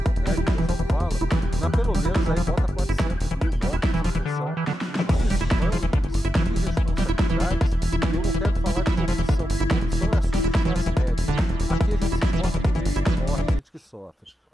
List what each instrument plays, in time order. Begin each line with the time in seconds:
Already playing: ambient pad E3 G4
0.06 acid bass E3, kick, closed hi-hat
0.16 analog synth bass E1, closed hi-hat
0.27 analog synth bass E1, acid bass G3, snare, open hi-hat
0.37 analog synth bass E1, acid bass E4, closed hi-hat
0.48 acid bass E4, kick, snare, closed hi-hat
0.58 analog synth bass E1, acid bass E3, closed hi-hat
0.69 analog synth bass E1, acid bass F3, open hi-hat
0.79 analog synth bass E1, acid bass E3, closed hi-hat
0.90 acid bass D3, kick, closed hi-hat
1.00 analog synth bass E2, closed hi-hat
1.11 analog synth bass E1, open hi-hat
1.21 analog synth bass E1, acid bass E4, closed hi-hat
1.32 acid bass E3, kick, snare, closed hi-hat
1.42 analog synth bass E1, closed hi-hat
1.53 analog synth bass E1, open hi-hat
1.63 analog synth bass E2, acid bass E3, closed hi-hat
1.74 acid bass E3, kick, closed hi-hat
1.84 analog synth bass E1, closed hi-hat
1.95 analog synth bass E1, acid bass G3, open hi-hat
2.05 analog synth bass E1, acid bass E4, closed hi-hat
2.16 acid bass E4, kick, snare, closed hi-hat
2.26 analog synth bass E1, acid bass E3, closed hi-hat
2.37 analog synth bass E1, acid bass F3, open hi-hat
2.47 analog synth bass E1, acid bass E3, closed hi-hat
2.58 acid bass D3, kick, closed hi-hat
2.68 analog synth bass G1, closed hi-hat
2.78 analog synth bass G1, open hi-hat
2.89 analog synth bass G1, acid bass E4, closed hi-hat
2.99 acid bass E3, kick, snare, closed hi-hat
3.10 analog synth bass E1, closed hi-hat
3.20 analog synth bass E1, open hi-hat
3.31 analog synth bass E1, acid bass E3, closed hi-hat
3.41 acid bass E3, kick, closed hi-hat
3.52 analog synth bass E1, closed hi-hat
3.62 analog synth bass E1, acid bass G3, snare, open hi-hat
3.73 analog synth bass E1, acid bass E4, closed hi-hat
3.83 acid bass E4, kick, snare, closed hi-hat
3.94 analog synth bass E1, acid bass E3, closed hi-hat
4.04 analog synth bass E1, acid bass F3, open hi-hat
4.15 analog synth bass E1, acid bass E3, closed hi-hat
4.25 acid bass D3
4.46 acid bass E3
4.57 acid bass E3
4.67 acid bass D3, snare
4.81 snare
4.95 acid bass E3, snare, zap
5.09 ambient pad E3 E4, acid bass E3, kick, closed hi-hat, crash, impact
5.20 analog synth bass E1, closed hi-hat
5.30 analog synth bass E1, acid bass G3, open hi-hat
5.41 analog synth bass E1, acid bass E4, closed hi-hat
5.51 acid bass E4, kick, snare, closed hi-hat
5.62 analog synth bass E1, acid bass E3, closed hi-hat
5.72 analog synth bass E1, acid bass F3, open hi-hat
5.83 analog synth bass E1, acid bass E3, closed hi-hat
5.93 acid bass D3, kick, closed hi-hat
6.04 analog synth bass G1, closed hi-hat
6.14 analog synth bass G1, open hi-hat
6.25 analog synth bass G1, acid bass E4, closed hi-hat
6.35 acid bass E3, kick, snare, closed hi-hat
6.46 analog synth bass E1, closed hi-hat
6.56 analog synth bass E1, open hi-hat
6.67 analog synth bass E1, acid bass E3, closed hi-hat
6.77 acid bass E3, kick, closed hi-hat
6.88 analog synth bass E1, closed hi-hat
6.98 analog synth bass E1, acid bass G3, snare, open hi-hat
7.09 analog synth bass E1, acid bass E4, closed hi-hat
7.19 acid bass E4, kick, snare, closed hi-hat
7.30 analog synth bass E1, acid bass E3, closed hi-hat
7.40 analog synth bass E1, acid bass F3, open hi-hat
7.51 analog synth bass E1, acid bass E3, closed hi-hat
7.61 acid bass D3, kick, closed hi-hat
7.72 analog synth bass E1, closed hi-hat
7.82 analog synth bass E1, open hi-hat
7.92 analog synth bass E1, acid bass E4, closed hi-hat
8.03 acid bass E3, kick, snare, closed hi-hat
8.13 analog synth bass E1, closed hi-hat
8.24 analog synth bass E1, open hi-hat
8.34 analog synth bass E1, acid bass E3, closed hi-hat
8.45 acid bass E3, kick, closed hi-hat
8.55 analog synth bass E1, closed hi-hat
8.66 analog synth bass E1, acid bass G3, open hi-hat
8.76 analog synth bass E1, acid bass E4, closed hi-hat
8.87 acid bass E4, kick, snare, closed hi-hat
8.97 analog synth bass E1, acid bass E3, closed hi-hat
9.08 analog synth bass E1, acid bass F3, open hi-hat
9.18 analog synth bass E1, acid bass E3, closed hi-hat
9.29 acid bass D3, kick, closed hi-hat
9.39 analog synth bass G1, closed hi-hat
9.50 analog synth bass G1, open hi-hat
9.60 analog synth bass G1, acid bass E4, closed hi-hat
9.71 acid bass E3, kick, snare, closed hi-hat
9.81 analog synth bass E1, closed hi-hat
9.92 analog synth bass E1, open hi-hat
10.02 analog synth bass E1, acid bass E3, closed hi-hat
10.13 acid bass E3, kick, closed hi-hat
10.23 analog synth bass E1, closed hi-hat
10.34 analog synth bass E1, acid bass G3, snare, open hi-hat
10.44 analog synth bass E1, acid bass E4, closed hi-hat
10.55 acid bass E4, kick, snare, closed hi-hat
10.65 analog synth bass E1, acid bass E3, closed hi-hat
10.76 analog synth bass E1, acid bass F3, open hi-hat
10.86 analog synth bass E1, acid bass E3, closed hi-hat
10.97 acid bass D3, kick, closed hi-hat
11.07 analog synth bass E1, closed hi-hat
11.18 analog synth bass E1, open hi-hat
11.28 analog synth bass E1, acid bass D3, closed hi-hat
11.39 acid bass E3, kick, snare, closed hi-hat
11.49 analog synth bass E1, closed hi-hat
11.60 analog synth bass E1, open hi-hat
11.70 analog synth bass E1, acid bass E3, closed hi-hat
11.81 acid bass E3, ambient pad D4, kick, closed hi-hat
11.91 analog synth bass E1, closed hi-hat
12.02 analog synth bass E1, acid bass G3, open hi-hat
12.12 analog synth bass E1, acid bass E4, closed hi-hat
12.23 acid bass E4, kick, snare, closed hi-hat
12.33 analog synth bass E1, acid bass E3, closed hi-hat
12.44 analog synth bass E1, acid bass F3, open hi-hat
12.54 analog synth bass E1, acid bass E3, closed hi-hat
12.64 acid bass D3, kick, closed hi-hat
12.75 analog synth bass G1, acid bass E3, closed hi-hat
12.85 analog synth bass G1, open hi-hat
12.96 analog synth bass G1, acid bass E4, closed hi-hat
13.06 acid bass E3, kick, snare, closed hi-hat
13.17 analog synth bass E1, closed hi-hat
13.27 analog synth bass E1, open hi-hat
13.38 analog synth bass E1, acid bass E3, closed hi-hat
13.48 acid bass E3, kick, closed hi-hat